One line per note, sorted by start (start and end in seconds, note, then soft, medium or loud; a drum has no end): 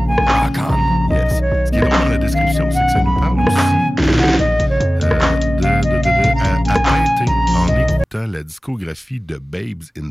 0.00 0.17 A#1 loud
0.00 0.49 A#2 loud
0.00 0.69 C#3 medium
0.00 0.28 F3 medium
0.00 0.08 A#3 medium
0.00 0.28 C#4 medium
0.08 1.10 A#3 medium
0.08 0.42 G#5 medium
0.18 0.47 A#1 loud
0.18 cross-stick loud
0.28 1.10 C#4 loud
0.28 clap loud
0.69 1.09 A#1 loud
0.69 1.10 C#3 medium
0.69 1.08 A#5 medium
0.90 1.10 F3 medium
1.10 1.30 B1 loud
1.10 2.13 B2 medium
1.10 1.39 D#5 medium
1.31 1.51 B1 loud
1.31 2.32 D#3 medium
1.41 1.70 C#5 medium
1.51 1.81 B1 loud
1.72 2.75 B3 medium
1.72 2.30 D#5 medium
1.82 2.91 B1 loud
1.82 cross-stick loud
1.92 2.95 C#4 loud
1.92 clap loud
2.34 2.94 D#3 medium
2.34 2.51 F5 medium
2.54 3.57 F#3 medium
2.54 2.72 D#5 medium
2.74 3.78 B2 medium
2.74 3.04 F#5 loud
2.95 3.15 B1 loud
2.95 3.97 D#3 medium
3.05 3.34 B5 medium
3.16 3.45 B1 loud
3.36 4.39 B3 medium
3.36 3.88 G#5 medium
3.47 3.76 F#2 loud
3.47 cross-stick loud
3.57 4.39 C#4 loud
3.57 clap loud
3.98 4.38 B1 loud
3.98 4.39 D#3 medium
3.98 snare medium
4.03 snare medium
4.08 snare medium
4.13 snare medium
4.18 4.39 F#3 medium
4.18 4.36 F#5 medium
4.18 snare medium
4.24 snare medium
4.29 snare loud
4.34 snare medium
4.39 4.59 A#1 loud
4.39 5.42 A#2 loud
4.39 4.68 D#5 loud
4.39 closed hi-hat medium
4.60 4.79 A#1 loud
4.60 5.61 C#3 medium
4.60 closed hi-hat medium
4.70 4.99 C#5 medium
4.80 5.10 F2 loud
4.80 closed hi-hat medium
5.01 6.04 A#3 medium
5.01 5.59 D#5 medium
5.01 closed hi-hat medium
5.11 6.20 A#1 loud
5.11 cross-stick loud
5.21 6.24 C#4 medium
5.21 clap loud
5.21 closed hi-hat medium
5.41 closed hi-hat medium
5.63 6.23 C#3 medium
5.63 5.80 F5 medium
5.63 closed hi-hat medium
5.83 6.86 F3 medium
5.83 6.01 D#5 medium
5.83 closed hi-hat medium
6.03 7.06 A#2 loud
6.03 6.33 F5 loud
6.03 closed hi-hat medium
6.24 6.44 A#1 loud
6.24 7.26 C#3 medium
6.24 closed hi-hat medium
6.35 6.64 A#5 medium
6.45 6.74 A#1 loud
6.45 closed hi-hat medium
6.65 7.68 A#3 medium
6.65 7.23 G#5 medium
6.65 closed hi-hat soft
6.75 7.05 A#1 loud
6.75 cross-stick loud
6.75 closed hi-hat medium
6.86 7.68 C#4 medium
6.86 clap loud
6.86 closed hi-hat medium
7.06 closed hi-hat medium
7.27 7.66 A#1 loud
7.27 7.68 C#3 medium
7.27 7.66 A#5 medium
7.27 closed hi-hat medium
7.47 7.68 F3 medium
7.47 open hi-hat medium
7.67 7.88 B1 loud
7.67 8.04 B2 medium
7.67 7.97 D#5 loud
7.67 closed hi-hat medium
7.88 8.04 B1 loud
7.88 8.04 D#3 medium
7.88 closed hi-hat medium
7.99 8.04 C#5 medium